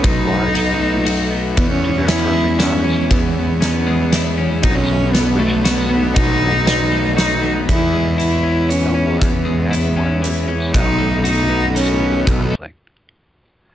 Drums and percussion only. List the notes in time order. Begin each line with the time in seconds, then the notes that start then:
0.04 kick, ride
0.55 ride
1.06 ride
1.57 kick, ride
2.08 snare, ride
2.60 snare, ride
3.11 kick, ride
3.62 snare, ride
4.12 snare, ride
4.63 kick, ride
5.15 snare, ride
5.65 snare, ride
6.16 kick, ride
6.67 snare, ride
7.18 snare, ride
7.69 kick, closed hi-hat
8.20 closed hi-hat
8.70 closed hi-hat
9.22 kick, closed hi-hat
9.73 closed hi-hat
10.24 closed hi-hat
10.74 kick, closed hi-hat
11.25 closed hi-hat
11.76 closed hi-hat
12.27 kick, closed hi-hat